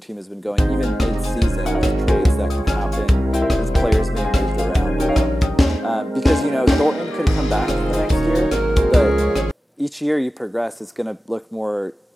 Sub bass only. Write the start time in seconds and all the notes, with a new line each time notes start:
0.58 G#1
1.00 F1
1.42 D#1
1.83 G#1
2.25 C#2
2.67 G#1
3.09 C2
3.50 E1
3.92 F1
4.33 G#1
4.75 D#1
5.16 A#1
5.59 D#2
6.26 D#2
6.67 D#2
7.27 G#1
7.68 F1
8.10 D#1
8.51 G#1
8.94 C#2
9.35 G#1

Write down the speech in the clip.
team has been going, even mid-season with trades that can happen with players being moved around. You know, um, because you know Thornton could come back the next year, but each year you progress, it's going to look more